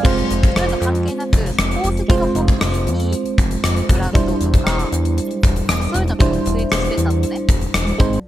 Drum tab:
CC |x---------------|----------------|----------------|----------------|
HH |-xxxxxxxxxxxxxxx|xxxxxxxxxxxxxxxx|xxxxxxxxxxxxxxxx|xxxxxxxxxxxxxxxx|
SD |----r-------r---|----r-------r---|----r-------r---|----r-------r---|
BD |o--o------o-----|o--o------o---o-|o--o------o-----|o---------o---o-|